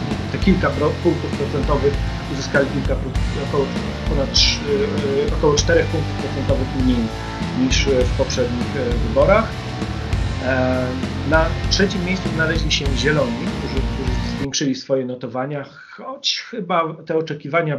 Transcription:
Already playing: B1 D2 A2 D3 A3 F#4
0.11 F#1, snare, open hi-hat
0.42 F1 F2 C3 F3 A3 C4 F4, kick, open hi-hat
0.72 F1, open hi-hat
1.02 open hi-hat
1.33 F1, snare, open hi-hat
1.63 F1 F2 C3 F3 A3 C4 F4, kick, open hi-hat
1.94 A1, kick, open hi-hat
2.24 open hi-hat
2.54 C2, snare, open hi-hat
2.85 A1, kick, open hi-hat
3.14 A#1 A#2 F3 A#3 D4 F4 A#4, kick, crash
3.45 A#1, open hi-hat
3.76 D2, snare, open hi-hat
4.06 A#1, kick, open hi-hat
4.35 A#1 A#2 F3 A#3 D4 F4, kick, open hi-hat
4.39 A#4
4.52 snare
4.67 G2, open hi-hat
4.98 A#1, snare, open hi-hat
5.28 F#1, kick, open hi-hat
5.56 G1 G2 D3 G3 B3 D4, kick, open hi-hat
5.60 G4
5.89 open hi-hat
6.19 G1, snare, open hi-hat
6.49 G#1, kick, open hi-hat
6.79 A1 A2 E3 A3 C#4 E4 A4, kick, open hi-hat
7.10 open hi-hat
7.27 snare
7.40 E2, snare
7.71 E1, kick
7.87 snare
7.99 D1 D2 A2 D3 A3, kick, crash, splash
8.04 F#4
8.31 D1, open hi-hat
8.61 F#1, snare, open hi-hat
8.91 D1, kick, open hi-hat
9.20 D1 D2 A2 D3 A3, kick, open hi-hat
9.25 F#4
9.37 snare
9.52 B1, open hi-hat
9.67 snare
9.82 D1, snare, open hi-hat
10.11 F1 F2 C3 F3 A3 C4, kick, crash
10.15 F4
10.42 F1
10.73 open hi-hat
11.03 F1, snare, open hi-hat
11.33 F1 F2 C3 F3 A3 C4 F4, kick, open hi-hat
11.64 A1, kick, open hi-hat
11.80 snare
11.95 open hi-hat
12.24 C2, snare, open hi-hat
12.55 A1, kick, open hi-hat
12.83 A#1 A#2 F3 A#3 D4 F4, kick, crash
12.87 A#4
13.16 A#1, open hi-hat
13.47 D2, snare, open hi-hat
13.77 A#1, kick, open hi-hat
14.06 A#1 A#2 F3 A#3 D4 F4, kick, open hi-hat
14.10 A#4
14.23 snare
14.37 G2, open hi-hat

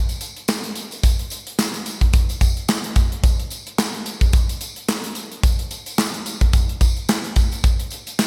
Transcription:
0.09 closed hi-hat, tambourine
0.21 closed hi-hat, tambourine
0.36 closed hi-hat
0.48 snare, clap, tambourine
0.64 closed hi-hat
0.76 closed hi-hat, tambourine
0.91 closed hi-hat, tambourine
1.03 kick, closed hi-hat, tambourine
1.19 closed hi-hat
1.30 closed hi-hat, tambourine
1.47 closed hi-hat
1.59 snare, clap, tambourine
1.74 closed hi-hat
1.86 closed hi-hat, tambourine
2.01 kick, closed hi-hat
2.13 kick, closed hi-hat, tambourine
2.29 closed hi-hat, tambourine
2.41 kick, closed hi-hat, tambourine
2.57 closed hi-hat
2.68 snare, clap, tambourine
2.84 closed hi-hat
2.96 kick, closed hi-hat, tambourine
3.12 closed hi-hat
3.24 kick, closed hi-hat, tambourine
3.40 closed hi-hat
3.50 closed hi-hat, tambourine
3.67 closed hi-hat
3.79 snare, clap, tambourine
3.94 closed hi-hat
4.06 closed hi-hat, tambourine
4.21 kick, closed hi-hat, tambourine
4.33 kick, closed hi-hat, tambourine
4.49 closed hi-hat, tambourine
4.61 closed hi-hat, tambourine
4.76 closed hi-hat
4.88 snare, clap, tambourine
5.04 closed hi-hat
5.15 closed hi-hat, tambourine
5.32 closed hi-hat
5.43 kick, closed hi-hat, tambourine
5.59 closed hi-hat
5.71 closed hi-hat, tambourine
5.86 closed hi-hat, tambourine
5.98 snare, clap, tambourine
6.14 closed hi-hat
6.26 closed hi-hat, tambourine
6.41 kick, closed hi-hat
6.53 kick, closed hi-hat, tambourine
6.69 closed hi-hat
6.81 kick, closed hi-hat, tambourine
6.97 closed hi-hat
7.09 snare, clap, tambourine
7.24 closed hi-hat
7.36 kick, closed hi-hat, tambourine
7.52 closed hi-hat, tambourine
7.64 kick, closed hi-hat, tambourine
7.80 closed hi-hat
7.90 closed hi-hat, tambourine
8.07 closed hi-hat, tambourine
8.19 snare, clap, tambourine

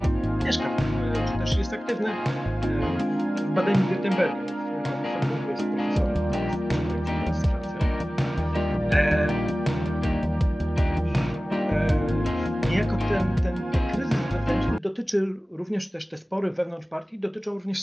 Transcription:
Already playing: G#1
0.03 A#3 C4 D#4 F4 C5 F5 G#5, kick, closed hi-hat
0.23 G#1, closed hi-hat
0.40 D#2, muted clean electric guitar stroke, closed hi-hat
0.59 C4 F4 G#4
0.78 G#1, snare, closed hi-hat
1.14 C4 F4 G#4, closed hi-hat
1.34 G#1
1.52 kick, closed hi-hat
1.88 muted clean electric guitar stroke, closed hi-hat
2.08 C4 F4 G#4
2.26 snare, closed hi-hat
2.46 G#1
2.62 A#3 C4 D#4 F4, muted clean electric guitar stroke, closed hi-hat
2.82 F2 C4 F4 G#4
2.99 G#3 C4 D4 F4 A#4, closed hi-hat
3.20 closed hi-hat
3.36 muted clean electric guitar stroke, closed hi-hat
3.56 A#3 D4 G#4
3.74 snare, closed hi-hat
4.11 A#3 D4 G#4, closed hi-hat
4.48 closed hi-hat
4.85 muted clean electric guitar stroke, snare, closed hi-hat
5.04 A#3 D4 G#4
5.22 snare, closed hi-hat
5.59 G#3 C4 D4 F4, muted clean electric guitar stroke, closed hi-hat
5.78 A#3 D4 G#4
5.95 D#3 G3 A#3 F4 A#4 D5 G5, muted fingered electric bass stroke, kick, closed hi-hat, high conga
6.16 D#2, closed hi-hat, high conga
6.33 A#1 A#3 D4 D#4 G4, closed hi-hat
6.53 closed hi-hat, high conga
6.70 D#2, snare, closed hi-hat, high conga
6.90 closed hi-hat, high conga
7.07 A#3 D4 D#4 G4, closed hi-hat
7.26 D#2, closed hi-hat, high conga
7.44 kick, closed hi-hat, high conga
7.64 closed hi-hat, high conga
7.81 A#3 D4 D#4 A#4, kick, closed hi-hat
8.00 closed hi-hat, high conga
8.18 snare, closed hi-hat, high conga
8.37 D#2, closed hi-hat, high conga
8.55 G3 A#3 D4 D#4 F4 G4 D5, closed hi-hat
8.74 A#1, high conga
8.91 G3 A#3 F4 D5, muted fingered electric bass stroke, kick, closed hi-hat, high conga
9.11 D#2, closed hi-hat, high conga
9.29 A#1 A#3 D4 D#4 G4, closed hi-hat
9.48 closed hi-hat, high conga
9.66 D#2, snare, closed hi-hat, high conga
9.86 closed hi-hat, high conga
10.03 A#3 D4 D#4 G4, kick, closed hi-hat
10.23 D#2, closed hi-hat, high conga
10.41 kick, closed hi-hat, high conga
10.60 D#2, closed hi-hat, high conga
10.77 A#3 D4 D#4 G4, kick, closed hi-hat
10.97 closed hi-hat, high conga
11.14 A#1, snare, closed hi-hat, high conga
11.34 closed hi-hat, high conga
11.51 G3 A#3 D4 D#4 F4 G4 D5, closed hi-hat
11.71 G#1, high conga
11.87 A#3 C4 D#4 F4 C5 F5 G#5, kick, closed hi-hat, high conga
12.08 G#1, closed hi-hat, high conga
12.25 D#2 C4 D#4 F4 G#4, closed hi-hat
12.45 closed hi-hat, high conga
12.63 G#1, snare, closed hi-hat, high conga
12.83 closed hi-hat, high conga
13.00 C4 D#4 F4 G#4, closed hi-hat
13.19 G#1, closed hi-hat, high conga
13.37 kick, closed hi-hat, high conga
13.56 closed hi-hat, high conga
13.73 C4 D#4 F4 G#4, kick, closed hi-hat
13.94 closed hi-hat, high conga
14.12 snare, closed hi-hat, high conga
14.31 G#1, closed hi-hat, high conga
14.47 A#3 C4 D#4 F4 G#4, closed hi-hat
14.68 F2, high conga

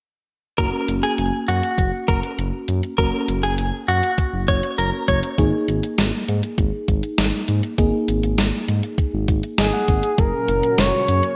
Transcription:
0.58 F#1 A#3 C#4 F#4 A#4, kick, closed hi-hat
0.88 F#1, closed hi-hat
1.03 G#4, closed hi-hat
1.18 F#1, closed hi-hat
1.48 F#2 F#4, closed hi-hat
1.63 closed hi-hat
1.78 F#1, kick, closed hi-hat
2.08 F#1 A#4, kick, closed hi-hat
2.23 closed hi-hat
2.38 F#1, closed hi-hat
2.68 F#2, closed hi-hat
2.83 closed hi-hat
2.98 F#1 A#3 C#4 F#4 A#4, kick, closed hi-hat
3.28 F#1, closed hi-hat
3.43 F#1 G#4, closed hi-hat
3.58 F#1, closed hi-hat
3.88 F#2 F#4, closed hi-hat
4.03 closed hi-hat
4.18 kick, closed hi-hat
4.33 F#1
4.48 F#1 C#5, kick, closed hi-hat
4.63 closed hi-hat
4.78 F#1 A#4, closed hi-hat
5.08 F#1 C#5, kick, closed hi-hat
5.23 closed hi-hat
5.38 G#1 A#3 D#4 G#4, kick, closed hi-hat
5.68 G#1, closed hi-hat
5.83 closed hi-hat
5.98 G#1, snare, closed hi-hat
6.28 G#2, closed hi-hat
6.43 closed hi-hat
6.58 G#1, kick, closed hi-hat
6.88 G#1, kick, closed hi-hat
7.03 closed hi-hat
7.18 G#1, snare, closed hi-hat
7.48 G#2, closed hi-hat
7.63 closed hi-hat
7.78 G#1 A#3 D#4 G#4, kick, closed hi-hat
8.08 G#1, closed hi-hat
8.23 G#1, closed hi-hat
8.38 G#1, snare, closed hi-hat
8.68 G#2, closed hi-hat
8.83 closed hi-hat
8.98 kick, closed hi-hat
9.13 G#1
9.28 G#1, kick, closed hi-hat
9.43 closed hi-hat
9.58 G#1 G#4 D#5, snare, closed hi-hat
9.73 F#5
9.88 G#1, kick, closed hi-hat
10.03 closed hi-hat
10.18 F#1 A#2 C#3 F#3 C#4 F#4 A#4, kick, closed hi-hat
10.48 F#1, closed hi-hat
10.63 closed hi-hat
10.78 F#1 C#5, snare, closed hi-hat
11.08 F#2, closed hi-hat
11.23 closed hi-hat

